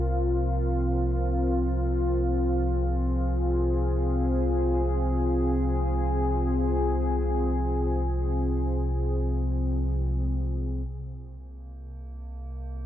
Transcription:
0, 0, Header, 1, 4, 480
1, 0, Start_track
1, 0, Tempo, 500000
1, 12342, End_track
2, 0, Start_track
2, 0, Title_t, "Ambient pad"
2, 0, Program_c, 0, 92
2, 0, Note_on_c, 0, 60, 58
2, 0, Note_on_c, 0, 65, 73
2, 0, Note_on_c, 0, 70, 74
2, 1946, Note_on_c, 0, 68, 83
2, 2298, Note_off_c, 0, 70, 0
2, 10442, Note_off_c, 0, 68, 0
2, 10454, Note_on_c, 0, 48, 65
2, 12187, Note_off_c, 0, 65, 0
2, 12342, Note_off_c, 0, 48, 0
2, 12342, Note_off_c, 0, 60, 0
2, 12342, End_track
3, 0, Start_track
3, 0, Title_t, "Synth drone"
3, 0, Program_c, 1, 95
3, 10446, Note_on_c, 1, 58, 84
3, 12342, Note_off_c, 1, 58, 0
3, 12342, End_track
4, 0, Start_track
4, 0, Title_t, "Synth drone"
4, 0, Program_c, 2, 95
4, 0, Note_on_c, 2, 36, 73
4, 0, Note_on_c, 2, 48, 68
4, 10437, Note_off_c, 2, 36, 0
4, 10443, Note_off_c, 2, 48, 0
4, 10449, Note_on_c, 2, 36, 65
4, 10454, Note_on_c, 2, 48, 62
4, 12342, Note_off_c, 2, 36, 0
4, 12342, Note_off_c, 2, 48, 0
4, 12342, End_track
0, 0, End_of_file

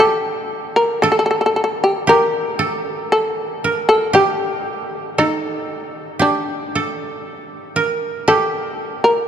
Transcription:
0, 0, Header, 1, 3, 480
1, 0, Start_track
1, 0, Tempo, 1048951
1, 1904, Time_signature, 4, 2, 24, 8
1, 1905, Tempo, 1029160
1, 4291, End_track
2, 0, Start_track
2, 0, Title_t, "Koto"
2, 0, Program_c, 0, 107
2, 0, Note_on_c, 0, 67, 56
2, 473, Note_on_c, 0, 69, 58
2, 911, Note_off_c, 0, 67, 0
2, 948, Note_on_c, 0, 67, 59
2, 1183, Note_off_c, 0, 69, 0
2, 1185, Note_on_c, 0, 69, 57
2, 1667, Note_on_c, 0, 70, 51
2, 1694, Note_off_c, 0, 69, 0
2, 1882, Note_off_c, 0, 67, 0
2, 1891, Note_on_c, 0, 67, 63
2, 2381, Note_on_c, 0, 69, 63
2, 2409, Note_off_c, 0, 70, 0
2, 2842, Note_off_c, 0, 67, 0
2, 2852, Note_on_c, 0, 67, 61
2, 3112, Note_off_c, 0, 69, 0
2, 3114, Note_on_c, 0, 69, 57
2, 3583, Note_on_c, 0, 70, 59
2, 3611, Note_off_c, 0, 69, 0
2, 3804, Note_off_c, 0, 67, 0
2, 3823, Note_on_c, 0, 67, 60
2, 4291, Note_off_c, 0, 67, 0
2, 4291, Note_off_c, 0, 70, 0
2, 4291, End_track
3, 0, Start_track
3, 0, Title_t, "Shamisen"
3, 0, Program_c, 1, 106
3, 0, Note_on_c, 1, 69, 72
3, 335, Note_off_c, 1, 69, 0
3, 349, Note_on_c, 1, 70, 67
3, 461, Note_off_c, 1, 70, 0
3, 468, Note_on_c, 1, 69, 62
3, 500, Note_off_c, 1, 69, 0
3, 512, Note_on_c, 1, 69, 45
3, 540, Note_off_c, 1, 69, 0
3, 545, Note_on_c, 1, 69, 45
3, 571, Note_off_c, 1, 69, 0
3, 576, Note_on_c, 1, 69, 35
3, 593, Note_off_c, 1, 69, 0
3, 598, Note_on_c, 1, 69, 39
3, 634, Note_off_c, 1, 69, 0
3, 645, Note_on_c, 1, 69, 36
3, 663, Note_off_c, 1, 69, 0
3, 668, Note_on_c, 1, 69, 43
3, 703, Note_off_c, 1, 69, 0
3, 715, Note_on_c, 1, 69, 40
3, 744, Note_off_c, 1, 69, 0
3, 750, Note_on_c, 1, 69, 41
3, 779, Note_off_c, 1, 69, 0
3, 841, Note_on_c, 1, 67, 56
3, 947, Note_off_c, 1, 67, 0
3, 957, Note_on_c, 1, 70, 73
3, 1412, Note_off_c, 1, 70, 0
3, 1428, Note_on_c, 1, 69, 64
3, 1767, Note_off_c, 1, 69, 0
3, 1779, Note_on_c, 1, 69, 70
3, 1892, Note_off_c, 1, 69, 0
3, 1898, Note_on_c, 1, 67, 67
3, 2364, Note_off_c, 1, 67, 0
3, 2382, Note_on_c, 1, 63, 59
3, 2849, Note_off_c, 1, 63, 0
3, 2864, Note_on_c, 1, 62, 60
3, 3329, Note_off_c, 1, 62, 0
3, 3825, Note_on_c, 1, 69, 71
3, 4165, Note_off_c, 1, 69, 0
3, 4180, Note_on_c, 1, 70, 68
3, 4287, Note_off_c, 1, 70, 0
3, 4291, End_track
0, 0, End_of_file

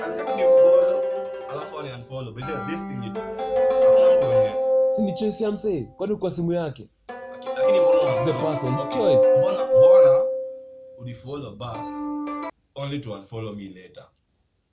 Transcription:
0, 0, Header, 1, 2, 480
1, 0, Start_track
1, 0, Tempo, 500000
1, 11998, End_track
2, 0, Start_track
2, 0, Title_t, "Oud"
2, 0, Program_c, 0, 24
2, 0, Note_on_c, 0, 59, 74
2, 180, Note_on_c, 0, 62, 56
2, 194, Note_off_c, 0, 59, 0
2, 253, Note_off_c, 0, 62, 0
2, 259, Note_on_c, 0, 60, 76
2, 548, Note_on_c, 0, 55, 62
2, 564, Note_off_c, 0, 60, 0
2, 613, Note_off_c, 0, 55, 0
2, 625, Note_on_c, 0, 55, 42
2, 686, Note_off_c, 0, 55, 0
2, 698, Note_on_c, 0, 55, 48
2, 766, Note_off_c, 0, 55, 0
2, 782, Note_on_c, 0, 55, 42
2, 836, Note_off_c, 0, 55, 0
2, 847, Note_on_c, 0, 55, 41
2, 906, Note_off_c, 0, 55, 0
2, 917, Note_on_c, 0, 55, 38
2, 974, Note_off_c, 0, 55, 0
2, 986, Note_on_c, 0, 55, 42
2, 1048, Note_off_c, 0, 55, 0
2, 1060, Note_on_c, 0, 55, 37
2, 1098, Note_off_c, 0, 55, 0
2, 1109, Note_on_c, 0, 55, 40
2, 1189, Note_off_c, 0, 55, 0
2, 1200, Note_on_c, 0, 55, 36
2, 1271, Note_off_c, 0, 55, 0
2, 1284, Note_on_c, 0, 55, 44
2, 1340, Note_off_c, 0, 55, 0
2, 1351, Note_on_c, 0, 55, 38
2, 1418, Note_off_c, 0, 55, 0
2, 1429, Note_on_c, 0, 55, 46
2, 1477, Note_off_c, 0, 55, 0
2, 1488, Note_on_c, 0, 55, 41
2, 1533, Note_off_c, 0, 55, 0
2, 1544, Note_on_c, 0, 55, 49
2, 1624, Note_off_c, 0, 55, 0
2, 2321, Note_on_c, 0, 55, 68
2, 3025, Note_on_c, 0, 57, 71
2, 3052, Note_off_c, 0, 55, 0
2, 3251, Note_on_c, 0, 60, 71
2, 3290, Note_off_c, 0, 57, 0
2, 3418, Note_on_c, 0, 59, 73
2, 3432, Note_off_c, 0, 60, 0
2, 3555, Note_on_c, 0, 60, 74
2, 3564, Note_off_c, 0, 59, 0
2, 3663, Note_on_c, 0, 59, 73
2, 3677, Note_off_c, 0, 60, 0
2, 3762, Note_off_c, 0, 59, 0
2, 3766, Note_on_c, 0, 57, 62
2, 3894, Note_off_c, 0, 57, 0
2, 3898, Note_on_c, 0, 59, 69
2, 4047, Note_on_c, 0, 60, 67
2, 4066, Note_off_c, 0, 59, 0
2, 4122, Note_off_c, 0, 60, 0
2, 4142, Note_on_c, 0, 59, 57
2, 4170, Note_on_c, 0, 60, 66
2, 4209, Note_off_c, 0, 59, 0
2, 5754, Note_off_c, 0, 60, 0
2, 6805, Note_on_c, 0, 59, 59
2, 7164, Note_on_c, 0, 60, 67
2, 7194, Note_off_c, 0, 59, 0
2, 7322, Note_off_c, 0, 60, 0
2, 7326, Note_on_c, 0, 62, 74
2, 7459, Note_off_c, 0, 62, 0
2, 7463, Note_on_c, 0, 60, 68
2, 7598, Note_off_c, 0, 60, 0
2, 7606, Note_on_c, 0, 62, 72
2, 7689, Note_off_c, 0, 62, 0
2, 7693, Note_on_c, 0, 65, 58
2, 7717, Note_off_c, 0, 65, 0
2, 7742, Note_on_c, 0, 64, 71
2, 7834, Note_off_c, 0, 64, 0
2, 7837, Note_on_c, 0, 65, 74
2, 7940, Note_off_c, 0, 65, 0
2, 7945, Note_on_c, 0, 64, 68
2, 8050, Note_off_c, 0, 64, 0
2, 8053, Note_on_c, 0, 62, 70
2, 8177, Note_off_c, 0, 62, 0
2, 8184, Note_on_c, 0, 64, 71
2, 8310, Note_off_c, 0, 64, 0
2, 8314, Note_on_c, 0, 62, 69
2, 8556, Note_off_c, 0, 62, 0
2, 8560, Note_on_c, 0, 60, 72
2, 8836, Note_off_c, 0, 60, 0
2, 8859, Note_on_c, 0, 59, 63
2, 9199, Note_off_c, 0, 59, 0
2, 9203, Note_on_c, 0, 60, 63
2, 10627, Note_off_c, 0, 60, 0
2, 11273, Note_on_c, 0, 62, 72
2, 11768, Note_off_c, 0, 62, 0
2, 11779, Note_on_c, 0, 62, 68
2, 11926, Note_off_c, 0, 62, 0
2, 11929, Note_on_c, 0, 64, 67
2, 11998, Note_off_c, 0, 64, 0
2, 11998, End_track
0, 0, End_of_file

